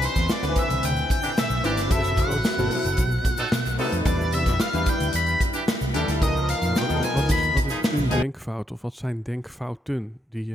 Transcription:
Already playing: grand piano E3 C4 D4 B4
0.02 lead electric guitar C5, closed hi-hat, shaker
0.16 fingered electric bass E2, kick, snare, closed hi-hat, shaker
0.29 lead electric guitar D5, snare, shaker
0.42 fingered electric bass D2, grand piano D3 C4 D4 B4, snare, closed hi-hat, shaker
0.49 grand piano E3
0.56 lead electric guitar E5, kick, closed hi-hat, shaker
0.70 fingered electric bass C2, closed hi-hat, shaker
0.83 fingered electric bass D2, lead electric guitar G5, closed hi-hat, shaker
0.96 closed hi-hat, shaker
1.10 lead electric guitar G5, kick, closed hi-hat, shaker
1.22 horn section E3 D4 G4, closed hi-hat, shaker
1.37 lead electric guitar E5, snare, shaker
1.50 fingered electric bass B1, snare, shaker
1.63 fingered electric bass G#1, grand piano E3 C4 D4 E4, horn section E3 D4 G4, lead electric guitar D5, closed hi-hat
1.77 fingered electric bass G1, snare, closed hi-hat, shaker
1.90 fingered electric bass F#1, grand piano F#3 C4 E4 A4, lead electric guitar E5, kick, closed hi-hat, shaker
2.04 closed hi-hat, shaker
2.17 lead electric guitar F#5, kick, closed hi-hat, shaker
2.31 fingered electric bass A1, closed hi-hat, shaker
2.44 snare, shaker
2.58 fingered electric bass G1, grand piano F#3 C4 E4 A4, snare, shaker
2.71 open hi-hat, shaker
2.84 fingered electric bass F#1, closed hi-hat, shaker
2.97 fingered electric bass B1, kick, closed hi-hat, shaker
3.11 shaker
3.25 kick, closed hi-hat, shaker
3.37 horn section F#3 D#4 A4, closed hi-hat, shaker
3.52 fingered electric bass B2, snare, shaker
3.65 fingered electric bass B1, snare, closed hi-hat, shaker
3.79 horn section F#3 D#4 A4, grand piano A3 C4 D#4 B4, open hi-hat
3.92 fingered electric bass F2, closed hi-hat, shaker
4.05 fingered electric bass E2, grand piano G3 D4 E4 B4, lead electric guitar D5, kick, closed hi-hat, shaker
4.21 shaker
4.32 lead electric guitar E5, closed hi-hat, shaker
4.46 fingered electric bass F2, kick, snare, closed hi-hat, shaker
4.60 lead electric guitar F5, snare, shaker
4.73 fingered electric bass E2, grand piano G3 D4 E4 B4, closed hi-hat, shaker
4.86 lead electric guitar G5, kick, closed hi-hat, shaker
5.00 fingered electric bass D2, closed hi-hat, shaker
5.13 fingered electric bass E2, lead electric guitar B5, closed hi-hat, shaker
5.26 closed hi-hat, shaker
5.41 kick, closed hi-hat, shaker
5.53 horn section E3 D4 G4, closed hi-hat, shaker
5.68 snare, shaker
5.81 fingered electric bass C2, snare, shaker
5.94 fingered electric bass D#2, horn section E3 D4 G4, grand piano G3 D4 E4 A4, closed hi-hat
6.08 fingered electric bass D2, snare, closed hi-hat, shaker
6.21 fingered electric bass C#2, grand piano E3 B3 D#4 A#4, lead electric guitar D#5, kick, closed hi-hat, shaker
6.28 grand piano F3
6.37 shaker
6.49 lead electric guitar F5, closed hi-hat, shaker
6.62 fingered electric bass F2, closed hi-hat, shaker
6.76 lead electric guitar G5, snare, shaker
6.88 fingered electric bass D#2, grand piano F3 B3 D#4 A4, closed hi-hat, shaker
6.96 grand piano A#4
7.03 lead electric guitar G#5, closed hi-hat, shaker
7.16 fingered electric bass C#2, closed hi-hat, shaker
7.29 fingered electric bass D#2, lead electric guitar B5, kick, closed hi-hat, shaker
7.43 closed hi-hat, shaker
7.57 kick, closed hi-hat, shaker
7.69 horn section F3 D#4 G#4, closed hi-hat, shaker
7.84 snare, shaker
7.97 fingered electric bass B1, snare, shaker
8.10 fingered electric bass D2, grand piano F3 B3 D#4 G#4, horn section F3 D#4 G#4, closed hi-hat

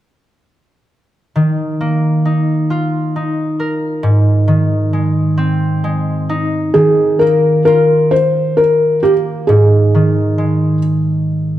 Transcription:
1.36 harp D#3
1.81 harp A#3
2.25 harp D#4
2.70 harp F4
3.16 harp D#4
3.60 harp A#4
4.03 harp G#2
4.48 harp D#3
4.93 harp G#3
5.37 harp C4
5.84 harp G#3
6.29 harp D#4
6.74 harp D#3, felt piano G#4
7.19 harp A#3, felt piano A#4
7.65 harp F4, felt piano A#4
8.11 felt piano C5
8.57 felt piano A#4
9.03 harp A#3, felt piano G4
9.47 harp G#2, felt piano G#4
9.95 harp D#3
10.38 harp G#3

